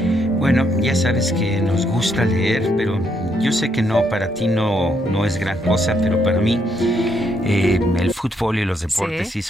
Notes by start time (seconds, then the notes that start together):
Already playing: D4
0.01 F2 A3
0.29 D4
0.44 F2 A3
0.74 G4
0.88 F2
1.16 D4
1.31 E3
1.60 E4
1.74 F3
2.02 G3
2.16 A2
2.21 A4
2.45 E4
2.60 A2
2.64 G4
3.04 D3
3.32 A3 A4
3.49 F4
3.94 D5
4.38 C5
4.76 C3
5.05 D#3 A#4
5.22 D#4
5.63 F2
5.67 D#5
5.92 A3
6.11 C5
6.35 D#4 G4 C5
6.49 A#2
6.79 A#3 F4
6.96 E4
7.20 C#4
7.38 D4
7.63 F4
7.81 A#4
8.07 C5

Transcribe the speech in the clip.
Bueno, ya sabes que nos gusta leer, pero yo sé que no, para ti no, no es gran cosa, pero para mí eh, el fútbol y los deportes sí, Sí.